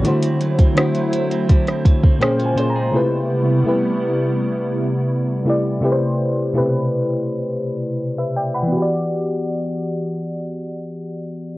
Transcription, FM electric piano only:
\new Staff \with { instrumentName = "FM electric piano" } { \time 4/4 \key e \minor \tempo 4 = 83 << { r2. \tuplet 3/2 { g''8 gis''8 ais''8 } | r1 | r2. r16 <b' e''>16 <d'' g''>16 <fis'' b''>16~ | <fis'' b''>16 r2. r8. | } \\ { <d a e' fis' c''>4 <d a e' fis' c''>4. r8 <ais, ais cis' gis' bis'>8 <ais, ais cis' gis' bis'>8 | <c a e' g' b'>4 <c a e' g' b'>4. r4 <c a e' g' d''>8 | <c a e' g' b' c''>4 <b, c a e' g' b'>4. r4. | <e b fis' g' d''>1 | } >> }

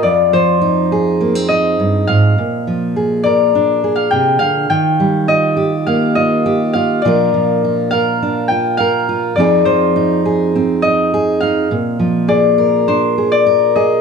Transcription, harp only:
\new Staff \with { instrumentName = "Harp" } { \time 4/4 \key bes \mixolydian \tempo 4 = 103 d''8 c''2 ees''4 f''8~ | f''4. d''4~ d''16 f''16 g''8 f''8 | g''4 ees''4 f''8 ees''4 f''8 | d''4. f''4 g''8 f''4 |
d''8 c''2 ees''4 f''8~ | f''4 d''4 c''8. d''8. ees''8 | }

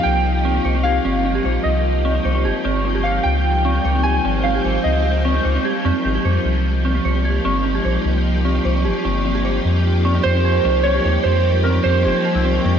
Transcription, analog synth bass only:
\new Staff \with { instrumentName = "Analog synth bass" } { \clef bass \time 4/4 \key c \phrygian \tempo 4 = 150 c,4~ c,16 r16 c,8. r16 g,,8. r16 bes,,16 r16 | c,4~ c,16 r16 c,8 g,,16 r16 g,,4~ g,,16 r16 | des,4~ des,16 r16 des,8. r16 aes,,8. r16 aes,,16 r16 | des,4~ des,16 r16 des,16 r8. f,16 r16 aes,,16 r16 f,16 r16 |
c,4~ c,16 r16 c,8. r16 g,,8. r16 bes,,16 r16 | c,4~ c,16 r16 c,8 g,,16 r16 g,,4~ g,,16 r16 | f,4~ f,16 r16 f,8. r16 c,8. r16 ees,16 r16 | f,4~ f,16 r16 f,8 f,,16 r8 c,8 r16 f,16 r16 | }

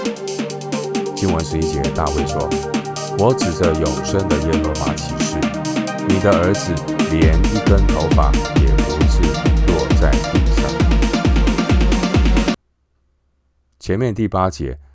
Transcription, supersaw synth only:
\new Staff \with { instrumentName = "Supersaw synth" } { \time 4/4 \key g \minor \tempo 4 = 134 <bes' d''>16 g'16 g'16 <bes' d''>16 g'16 g'16 <a' c''>16 g'16 g'16 <g' bes'>16 g'16 g'16 r16 g'16 g'16 g'16 | <bes' d''>16 g'16 g'16 g'16 <d'' f''>16 g'16 g'16 <bes' g''>16 g'16 g'16 <g' ees''>16 g'16 r16 g'16 <d'' f''>16 g'16 | <g' ees''>16 ees'16 ees'16 <g' ees''>16 ees'16 ees'16 <bes' d''>16 ees'16 ees'16 <ees' c''>16 ees'16 ees'16 r16 ees'16 ees'16 ees'16 | <d'' f''>16 ees'16 ees'16 ees'16 <ees'' g''>16 ees'16 ees'16 <g'' bes''>16 ees'16 ees'16 <ees'' g''>16 ees'16 r16 ees'16 <g' ees''>16 ees'16 |
<d'' f''>16 bes'16 bes'16 <d'' f''>16 bes'16 bes'16 <bes' d''>16 bes'16 <d'' f''>16 bes'16 bes'16 <d'' f''>16 bes'16 bes'16 <bes' d''>16 bes'16 | <d'' f''>16 bes'16 bes'16 <d'' f''>16 bes'16 bes'16 <bes' d''>16 bes'16 <d'' f''>16 bes'16 bes'16 <d'' f''>16 bes'16 bes'16 <bes' d''>16 bes'16 | <d'' f''>16 bes'16 bes'16 <d'' f''>16 <d'' f''>16 bes'16 bes'16 <d'' f''>16 <d'' f''>16 bes'16 bes'16 <d'' f''>16 <d'' f''>16 bes'16 bes'16 <d'' f''>16 | }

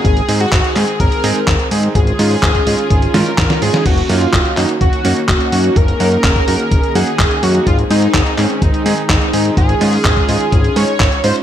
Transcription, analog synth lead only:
\new Staff \with { instrumentName = "Analog synth lead" } { \time 4/4 \key ges \lydian \tempo 4 = 126 aes'8. ges'8. aes'8 bes'4. r8 | aes'2~ aes'8 bes'4 aes'8 | ges'8 f'4 ees'8 ges'4 ges'4 | bes'2~ bes'8 aes'4 ges'8 |
f'8 ees'4 des'8 ees'4 ees'4 | aes'2~ aes'8 des''4 c''8 | }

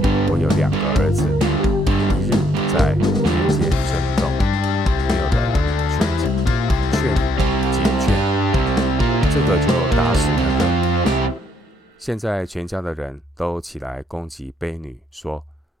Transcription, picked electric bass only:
\new Staff \with { instrumentName = "Picked electric bass" } { \clef bass \time 4/4 \key g \mixolydian \tempo 4 = 131 g,,2 g,,8 d,4 g,,8 | g,,2 g,,4 e,8 d,8 | \key c \mixolydian c,4. g,4 c,4 bes,8 | d,4 e,8 c,8 bes,8 c,8 d,8 c,8 |
c,4. g,4 c,4 bes,8 | d,4 c8 bes,8 d,8 c,8 f,4 | c,8 r2. r8 | }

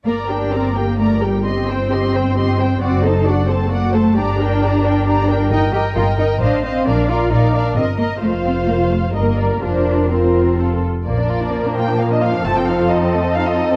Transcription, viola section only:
\new Staff \with { instrumentName = "Viola section" } { \time 3/4 \key g \minor \tempo 4 = 132 << { bes'8 g'8 bes'8 g'8 bes'8 g'8 | g'8 c''8 g'8 c''8 g'8 c''8 | fis'8 a'8 fis'8 a'8 fis'8 a'8 | g'8 bes'8 g'8 bes'8 g'8 bes'8 |
\key bes \major bes'8 bes'8 bes'8 bes'8 c''8 c''8 | bes'8 bes'8 bes'8 bes'8 bes'8 bes'8 | f'2 bes'4 | f'4 f'4 f'8 r8 |
f2.~ | f2. | } \\ { r2. | r2. | r2. | r2. |
r2. | r2. | r2. | r2. |
bes2. | c'2. | } >> }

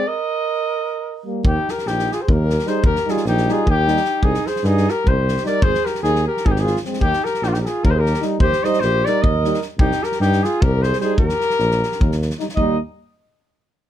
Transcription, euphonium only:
\new Staff \with { instrumentName = "Euphonium" } { \clef bass \time 7/8 \key ees \major \tempo 4 = 151 r2. g8~ | g8 r2 r8 g8~ | g8 g4 g4 g4 | r2. g8~ |
g8 r2 r8 aes8~ | aes8 r2 r8 g8~ | g8 g4 g4 g4 | r2. g8~ |
g8 r2 r8 g8 | g8 r2. | }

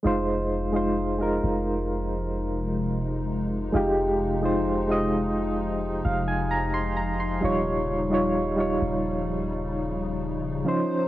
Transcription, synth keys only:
\new Staff \with { instrumentName = "Synth keys" } { \time 4/4 \key f \minor \tempo 4 = 65 << { r1 | r2 r8 f''16 aes''16 bes''16 c'''16 bes''16 c'''16~ | c'''16 r2. r8. | } \\ { <aes ees' f' c''>8 r16 <aes ees' f' c''>8 <aes ees' f' bes'>4. r4 r16 | <aes ees' f' g'>8 r16 <aes ees' f' c''>8 <aes ees' f' ees''>4. r4 r16 | <g ees' f' des''>8 r16 <g ees' f' des''>8 <g ees' f' des''>4. r8. <f des' ees' c''>8 | } >> }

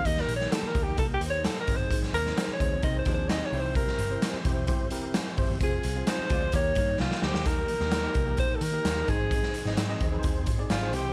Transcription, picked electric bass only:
\new Staff \with { instrumentName = "Picked electric bass" } { \clef bass \time 4/4 \key ees \major \tempo 4 = 130 ees,8 bes,,8 r8 d,8 c,8 ees,8. r16 aes,,16 g,,16 | aes,,8 ees,8 r8 d,8 c,8 ees,4 c,8~ | c,8 g,,8 r8 e,,8 g,,8 e,,8. r16 g,,16 g,,16 | f,,8 c,8 r8 d,8 ees,8 g,8 c,16 r16 d,16 ees,16 |
ees,8 r16 ees,8. c,8 bes,,8 ees8 ees,8 aes,,8~ | aes,,8 r16 aes,,16 aes,8 ees,8 ees,8 aes,8 aes,,8 c,8 | }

